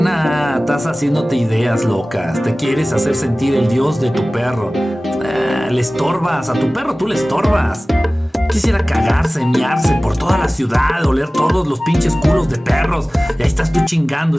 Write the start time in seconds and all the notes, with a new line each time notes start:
Already playing: D#2 D#3 G3 A#3 D#4 F4 G4 A#4
0.24 A#2 F3 A#3 C4 D4 F4
0.54 A#3 D4 F4 C5
0.69 A#3 C4 D4 F4
1.14 A#3 D4 F4 C5
1.74 A#3 C4 D4 F4 C5
1.89 muted nylon-string guitar stroke
2.34 A#3 C4 D4 F4 C5
2.64 F2 F3 G#3 C4 F4 G4
2.94 G#3 C4 G4 C5
3.09 G#3 C4 F4 G4
3.54 G#3 C4 G4 C5
4.14 G#3 C4 F4 G4 C5
4.29 muted nylon-string guitar stroke
4.74 G#3 C4 F4 G4 C5
5.04 C2 C3 G3 C4 D#4 G4
5.34 C4 D#4 G4 C5
5.49 G3 C4 D#4 G4
5.94 C4 D#4 G4 C5
6.54 G3 C4 D#4 G4 C5
6.69 muted nylon-string guitar stroke
7.14 G3 C4 D#4 G4 C5
7.44 D#2 G3 A#3 D#4 F4 D#5, kick
7.75 closed hi-hat
7.89 D#2 G3 A#3 D#4 F4 F5, kick
8.04 cross-stick
8.34 D2 F5, kick, closed hi-hat
8.50 cross-stick
8.64 D#2, kick
8.79 cross-stick
8.94 G3 A#3 D#4 F4 G5, closed hi-hat
9.10 D#2, kick
9.25 cross-stick
9.39 A#5
9.54 G3 A#3 D#4 F4, cross-stick, closed hi-hat
9.69 G5
9.84 A#1 A#3 C4 D4 F4 G#5, kick
10.15 closed hi-hat
10.29 A#1 A#3 C4 D4 F4 A#5, kick
10.44 cross-stick
10.74 G1 C6, kick, closed hi-hat
10.90 cross-stick
11.04 kick
11.34 A#3 C4 D4 F4 C6, closed hi-hat
11.50 kick, cross-stick
11.80 A#5
11.94 G1 A#3 C4 D4 F4, closed hi-hat
12.10 A#5
12.24 F1 G#3 C4 F4 G4 D#5, kick
12.54 closed hi-hat
12.69 G1 G#3 C4 F4 G4 F5, kick
12.84 cross-stick
13.14 F1 F5, kick, closed hi-hat
13.30 cross-stick
13.44 G1, kick
13.59 cross-stick
13.74 G#3 C4 F4 G4 G5, closed hi-hat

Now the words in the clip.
nada? Estás haciéndote ideas locas. Te quieres hacer sentir el dios de tu perro. Ah, le estorbas a tu perro, tú le estorbas. Quisiera cagarse, miarse por toda la ciudad, oler todos los pinches culos de perros. Y ahí estás tú chingando,